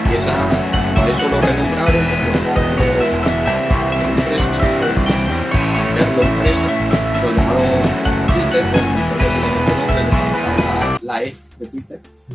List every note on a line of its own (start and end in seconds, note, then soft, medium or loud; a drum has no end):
0.00 1.19 F#2 medium
0.00 1.61 A4 medium
0.00 0.73 E5 loud
0.00 1.61 C#6 medium
0.00 8.92 E6 medium
0.05 0.34 F#1 loud
0.05 0.50 F#3 medium
0.05 0.30 A3 medium
0.05 0.28 C#4 loud
0.05 0.27 F#4 loud
0.05 1.62 F#5 medium
0.05 kick loud
0.05 open hi-hat medium
0.27 1.19 E3 medium
0.27 0.52 C#4 medium
0.27 0.54 F#4 medium
0.27 open hi-hat medium
0.31 0.51 A3 medium
0.39 0.59 F#1 medium
0.39 snare soft
0.50 0.94 F#3 medium
0.50 0.96 A3 medium
0.50 0.97 C#4 medium
0.50 0.96 E4 medium
0.50 snare loud
0.50 open hi-hat medium
0.54 0.98 F#4 medium
0.73 0.93 F#1 medium
0.73 1.65 A3 medium
0.73 0.95 F#5 loud
0.73 kick medium
0.73 open hi-hat medium
0.96 1.16 C#2 loud
0.96 1.40 F#3 medium
0.96 1.20 A3 loud
0.96 1.19 C#4 medium
0.96 2.33 E4 medium
0.96 1.17 F#4 loud
0.96 1.19 E5 loud
0.96 kick loud
0.96 open hi-hat medium
1.18 1.65 E3 medium
1.18 1.41 A3 medium
1.18 1.42 C#4 medium
1.18 1.44 F#4 medium
1.18 1.42 F#5 loud
1.18 open hi-hat medium
1.31 1.66 B1 medium
1.41 1.65 C#3 medium
1.41 1.63 F#3 medium
1.41 1.64 A3 medium
1.41 1.64 C#4 medium
1.41 1.63 F#4 medium
1.41 1.74 G#5 loud
1.41 snare loud
1.41 open hi-hat medium
1.63 1.75 E1 medium
1.63 1.89 E3 medium
1.63 1.87 G#3 medium
1.63 1.88 B3 medium
1.63 1.90 E4 loud
1.63 3.45 G#4 medium
1.63 3.45 F#5 medium
1.63 3.46 B5 medium
1.63 open hi-hat medium
1.67 1.87 E3 medium
1.86 2.17 E1 loud
1.86 2.32 E3 medium
1.86 3.25 E3 medium
1.86 2.11 G#3 medium
1.86 2.09 B3 loud
1.86 2.07 B4 loud
1.86 kick loud
1.86 crash loud
1.90 2.09 E4 loud
2.08 3.02 G#3 medium
2.08 2.34 B3 medium
2.08 2.35 E4 medium
2.08 2.57 B4 loud
2.08 open hi-hat medium
2.13 2.33 G#3 medium
2.23 2.42 E1 medium
2.23 snare soft
2.32 2.78 E3 medium
2.32 2.78 G#3 medium
2.32 2.79 B3 medium
2.32 2.81 E4 medium
2.32 2.79 F#4 medium
2.32 snare loud
2.32 open hi-hat medium
2.56 2.76 E1 medium
2.56 3.48 B3 medium
2.56 2.80 D#5 loud
2.56 kick medium
2.56 open hi-hat medium
2.69 snare soft
2.78 2.99 B1 loud
2.78 3.24 E3 medium
2.78 3.03 G#3 loud
2.78 3.02 B3 loud
2.78 3.00 E4 loud
2.78 3.48 F#4 medium
2.78 3.02 C#5 loud
2.78 kick loud
2.78 open hi-hat medium
3.00 3.49 G#3 medium
3.00 3.25 B3 medium
3.00 3.27 E4 medium
3.00 3.22 E5 loud
3.00 open hi-hat medium
3.05 3.24 G#3 medium
3.13 3.47 E1 medium
3.23 3.49 E3 medium
3.23 4.41 E3 medium
3.23 3.47 G#3 medium
3.23 3.47 B3 medium
3.23 3.45 E5 loud
3.23 snare loud
3.23 open hi-hat medium
3.28 3.47 E4 medium
3.46 3.57 C2 medium
3.46 3.70 C3 medium
3.46 3.71 E3 medium
3.46 3.71 G3 medium
3.46 3.72 C4 loud
3.46 3.74 E4 medium
3.46 5.53 G4 medium
3.46 5.52 D5 medium
3.46 3.91 E5 loud
3.46 5.53 C6 medium
3.46 open hi-hat medium
3.50 3.69 C3 medium
3.70 4.00 C2 loud
3.70 4.17 C3 medium
3.70 4.85 C3 medium
3.70 4.16 E3 loud
3.70 3.96 G3 loud
3.70 3.94 C4 loud
3.70 3.93 E4 loud
3.70 kick loud
3.70 open hi-hat medium
3.92 4.82 G3 medium
3.92 4.17 C4 medium
3.92 4.19 E4 medium
3.92 4.37 E5 loud
3.92 open hi-hat medium
3.97 4.16 G3 medium
4.04 4.24 C2 medium
4.04 snare soft
4.16 4.63 E3 medium
4.16 4.63 G3 medium
4.16 4.64 C4 medium
4.16 4.61 E4 medium
4.16 4.65 E4 medium
4.16 snare loud
4.16 open hi-hat medium
4.38 4.59 C2 medium
4.38 5.53 D4 medium
4.38 4.59 F#5 medium
4.38 kick medium
4.38 open hi-hat medium
4.60 4.82 G2 loud
4.60 5.08 C3 medium
4.60 5.07 E3 loud
4.60 5.99 E4 medium
4.60 4.82 E5 loud
4.60 kick loud
4.60 open hi-hat medium
4.64 4.87 G3 medium
4.64 4.86 C4 loud
4.64 4.84 E4 loud
4.82 5.29 G3 medium
4.82 5.10 E4 medium
4.82 5.06 F#5 loud
4.82 open hi-hat medium
4.87 5.08 G3 medium
4.87 5.09 C4 medium
4.97 5.31 C2 medium
4.97 kick medium
5.06 5.53 E3 medium
5.06 6.92 E3 medium
5.06 5.32 G3 medium
5.06 5.30 C4 medium
5.06 5.39 G5 loud
5.06 snare loud
5.06 open hi-hat medium
5.11 5.29 E4 medium
5.30 5.40 E2 medium
5.30 5.53 G3 medium
5.30 5.53 C4 medium
5.30 5.55 E4 medium
5.30 open hi-hat medium
5.51 5.83 A1 loud
5.51 5.99 A2 medium
5.51 6.68 A2 medium
5.51 5.98 E3 medium
5.51 5.78 A3 loud
5.51 5.77 C#4 loud
5.51 5.73 C#5 loud
5.51 7.36 E5 medium
5.51 kick loud
5.51 crash loud
5.55 5.75 E4 medium
5.55 8.95 A4 medium
5.55 8.95 C#6 medium
5.75 6.68 A3 medium
5.75 6.00 C#4 medium
5.75 6.01 E4 medium
5.75 6.23 C#5 loud
5.75 open hi-hat medium
5.79 5.99 A3 medium
5.89 6.08 A1 medium
5.98 6.45 E3 medium
5.98 6.45 A3 medium
5.98 6.46 C#4 medium
5.98 6.46 E4 medium
5.98 6.48 E4 medium
5.98 snare loud
5.98 open hi-hat medium
6.22 6.42 A1 medium
6.22 7.37 C#4 medium
6.22 6.46 E5 medium
6.22 kick medium
6.22 open hi-hat medium
6.36 snare soft
6.45 6.65 E2 loud
6.45 6.91 A2 loud
6.45 6.90 E3 loud
6.45 6.70 A3 medium
6.45 6.68 C#4 medium
6.45 7.39 E4 medium
6.45 6.67 E4 loud
6.45 6.69 C#5 medium
6.45 kick loud
6.45 open hi-hat medium
6.68 7.13 A3 medium
6.68 6.91 A3 medium
6.68 6.92 C#4 medium
6.68 6.94 E4 medium
6.68 6.90 E5 medium
6.68 open hi-hat medium
6.80 7.14 A1 medium
6.90 7.36 E3 medium
6.90 7.39 E3 medium
6.90 7.15 A3 medium
6.90 7.14 C#4 medium
6.90 7.12 E4 medium
6.90 7.14 E5 loud
6.90 snare loud
6.90 open hi-hat medium
7.13 7.24 G#1 medium
7.13 7.37 A3 medium
7.13 7.36 A3 medium
7.13 7.36 C#4 medium
7.13 7.39 E4 medium
7.13 8.05 E5 loud
7.13 open hi-hat medium
7.36 7.67 F#1 loud
7.36 8.51 F#2 medium
7.36 7.82 F#3 medium
7.36 7.61 A3 medium
7.36 7.60 C#4 loud
7.36 7.58 F#4 loud
7.36 10.78 F#5 medium
7.36 kick loud
7.36 open hi-hat medium
7.59 8.50 E3 medium
7.59 7.83 A3 medium
7.59 7.84 C#4 medium
7.59 7.85 F#4 medium
7.59 open hi-hat medium
7.72 7.91 F#1 medium
7.81 8.27 F#3 medium
7.81 8.29 A3 medium
7.81 8.29 C#4 medium
7.81 8.28 E4 medium
7.81 snare loud
7.81 open hi-hat medium
7.86 8.31 F#4 medium
8.04 8.25 F#1 medium
8.04 8.97 A3 medium
8.04 8.28 F#5 medium
8.04 kick medium
8.04 open hi-hat medium
8.28 8.48 C#2 loud
8.28 8.73 F#3 medium
8.28 8.53 A3 medium
8.28 8.52 C#4 loud
8.28 9.88 E4 medium
8.28 8.50 F#4 loud
8.28 8.51 E5 loud
8.28 kick loud
8.28 open hi-hat medium
8.51 8.96 E3 medium
8.51 8.74 A3 medium
8.51 8.76 C#4 medium
8.51 8.77 F#4 medium
8.51 8.74 F#5 medium
8.51 open hi-hat medium
8.63 8.97 F#1 medium
8.74 8.96 C#3 medium
8.74 8.96 F#3 medium
8.74 8.97 A3 medium
8.74 8.97 C#4 medium
8.74 9.06 G#5 loud
8.74 snare loud
8.74 open hi-hat medium
8.78 8.96 F#4 medium
8.96 9.07 E1 medium
8.96 9.18 E3 medium
8.96 9.20 G#3 medium
8.96 9.21 B3 medium
8.96 9.22 E4 loud
8.96 10.79 G#4 medium
8.96 10.79 B5 medium
8.96 10.79 E6 medium
8.96 open hi-hat medium
9.19 9.50 E1 loud
9.19 10.34 E3 medium
9.19 9.65 E3 medium
9.19 9.45 G#3 loud
9.19 9.43 B3 loud
9.19 9.42 B4 loud
9.19 kick loud
9.19 crash loud
9.23 9.42 E4 loud
9.43 9.66 G#3 medium
9.43 10.33 B3 medium
9.43 9.67 B3 medium
9.43 9.68 E4 medium
9.43 9.91 B4 medium
9.43 open hi-hat medium
9.55 9.74 E1 medium
9.66 10.11 E3 medium
9.66 10.12 G#3 medium
9.66 10.13 B3 medium
9.66 10.14 E4 medium
9.66 10.10 G#4 medium
9.66 snare loud
9.66 open hi-hat medium
9.88 10.09 E1 medium
9.88 10.80 E4 medium
9.88 10.32 E5 medium
9.88 kick medium
9.88 open hi-hat medium
10.11 10.32 B1 loud
10.11 10.57 E3 medium
10.11 10.37 G#3 loud
10.11 10.36 B3 medium
10.11 10.80 G#4 medium
10.11 kick loud
10.11 open hi-hat loud
10.15 10.34 E4 loud
10.34 10.80 B3 medium
10.34 10.59 B3 medium
10.34 10.60 E4 medium
10.34 10.57 B4 medium
10.34 open hi-hat medium
10.38 10.58 G#3 medium
10.47 10.82 E1 medium
10.57 10.79 E3 medium
10.57 10.80 F#3 medium
10.57 10.80 G#3 medium
10.57 10.81 B4 medium
10.57 snare loud
10.57 open hi-hat medium
10.61 10.81 B3 medium
10.61 10.80 E4 medium
10.79 10.91 C2 medium
10.79 10.97 C3 medium
10.79 10.97 C4 medium
10.79 10.97 E4 medium
10.79 10.97 G4 medium
10.79 10.97 D5 medium
10.79 10.97 E5 medium
10.79 10.97 C6 medium
10.79 10.97 D6 medium
10.79 open hi-hat medium
10.83 10.97 C3 medium
10.83 10.97 G3 medium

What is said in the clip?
Y esa, pues eso lo renombraron para ya darlo a una empresa, o sea, darlo a una empresa, a hacerlo empresa, lo llamaron Twitter, bueno, inicialmente tenía otro nombre, le faltaba la, la E de Twitter